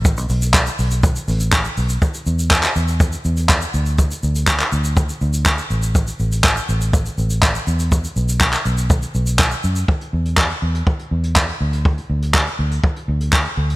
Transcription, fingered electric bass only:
X:1
M:4/4
L:1/16
Q:1/4=122
K:Ador
V:1 name="Fingered electric bass" clef=bass
A,,, B,,, B,,,4 B,,,4 A,,,4 B,,,2 | z2 E,,4 E,,4 E,,4 D,,2- | D,,2 D,,4 D,,4 D,,4 A,,,2- | A,,,2 A,,,4 A,,,4 A,,,4 E,,2- |
E,,2 B,,,4 B,,,4 B,,,4 F,,2 | z2 E,,4 E,,2 z2 E,,4 D,,2- | D,,2 D,,4 D,,2 z2 D,,4 D,,2 |]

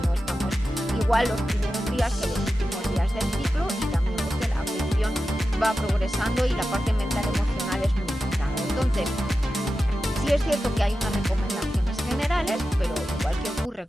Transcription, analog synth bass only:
X:1
M:4/4
L:1/16
Q:1/4=123
K:Gdor
V:1 name="Analog synth bass" clef=bass
z2 C,, C,, z C,, z C,, z2 C,, C,, z A,,, z C,, | z2 G,,, G,,, z G,,, z G,,, z2 G,,, G,,, z G,,, z G,,, | z2 D,, D,, z D,, z D,, z2 D,, D,, z D,, z D,, | z2 B,,, B,,, z B,,, z B,,, z2 B,,, B,,, z B,,, z B,,, |
z2 C,, C,, z C,, z C,, z2 C,, C,, z C,, z C,, | z2 G,,, G,,, z G,,, z G,,, z2 G,,, G,,, z G,,, z G,,, | z2 D,, D,, z D,, z D,, z2 D,, D,, z D,, z D,, |]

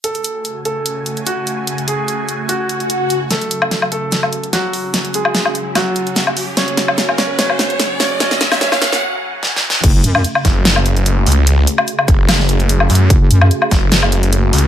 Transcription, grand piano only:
X:1
M:4/4
L:1/8
Q:"Swing 16ths" 1/4=147
K:F#m
V:1 name="Grand piano"
A3 A3 F2- | F G3 F4 | [A,A]3 [A,A]3 [F,F]2- | [F,F] [G,G]3 [F,F]4 |
[Cc]3 [Cc] [Cc]3 [Cc] | [Cc]2 [Cc]2 z4 | z8 | z8 |
z8 |]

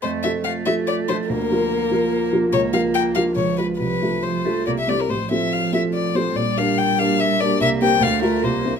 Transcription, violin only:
X:1
M:3/4
L:1/16
Q:1/4=143
K:F
V:1 name="Violin"
c2 e2 f2 e2 d2 c2 | B8- B2 z2 | _d2 f2 g2 f2 d2 _c2 | =B4 c4 d e d _B |
c2 e2 f2 e2 d2 c2 | d2 f2 g2 f2 e2 d2 | e2 g2 f2 B2 c3 z |]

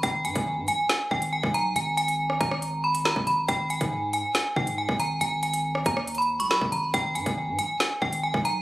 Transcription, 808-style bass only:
X:1
M:4/4
L:1/16
Q:1/4=139
K:G#m
V:1 name="808-style bass" clef=bass
G,,,2 G,, G,,,2 G,, G,,, z3 G,,,3 B,,,3 | G,,,6 G,,,6- G,,, G,,, G,,,2 | G,,,3 G,,4 z3 G,,3 G,,,3 | G,,,6 D,,4- D,, B,,,2 G,,, G,,,2 |
G,,,2 G,, G,,,2 G,, G,,, z3 G,,,3 B,,,3 |]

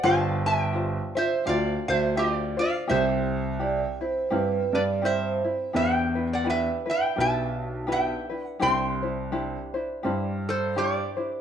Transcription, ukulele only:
X:1
M:4/4
L:1/8
Q:"Swing" 1/4=84
K:C
V:1 name="Ukulele"
[DFGc]2 [DFGc] [DFc] [DFGc]2 [DFGc] [DFc] | [CEG]2 [CEG] [CE] [CEG]2 [CEG] [CE] | [K:Em] [DEGB] [DEB] [DEGB] [DEB] [DEGB]2 [DEGB] [DEB] | [DEGc] [DEc] [DEGc] [DEc] [DEGc]2 [DEGc] [DEc] |]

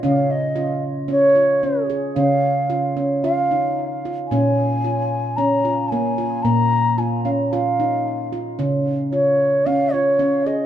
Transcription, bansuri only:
X:1
M:4/4
L:1/8
Q:"Swing 16ths" 1/4=112
K:Db
V:1 name="Bansuri"
f e2 z d3 z | f3 z f3 z | a4 b2 a2 | b2 a f f3 z |
z2 d2 f d2 e |]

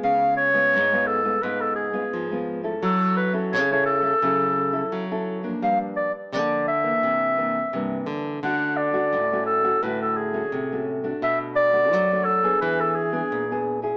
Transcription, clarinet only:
X:1
M:4/4
L:1/16
Q:1/4=86
K:Dlyd
V:1 name="Clarinet"
^e2 c4 A2 B A G4 z2 | A2 B2 c c A8 z2 | =f2 d2 d2 e8 z2 | f2 d4 A2 B A G4 z2 |
e2 d4 A2 B A G4 z2 |]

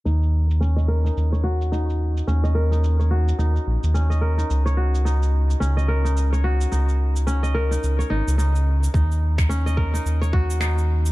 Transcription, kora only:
X:1
M:4/4
L:1/16
Q:"Swing 16ths" 1/4=108
K:Ebm
V:1 name="Kora"
E4 D e B E2 d G z E4 | D e B E2 d G z E4 D e B E | z d G z E4 D e B E2 d G z | E4 D e B E2 d E z E z3 |
E4 D e B E2 d G z E4 |]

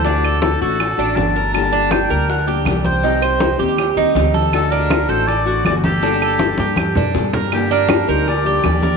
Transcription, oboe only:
X:1
M:4/4
L:1/8
Q:1/4=161
K:Gm
V:1 name="Oboe"
d2 A A3 a2 | a2 g2 ^f z2 g- | g3 z4 z | A B2 c d2 d G- |
G6 z2 | G B2 c d2 d2 |]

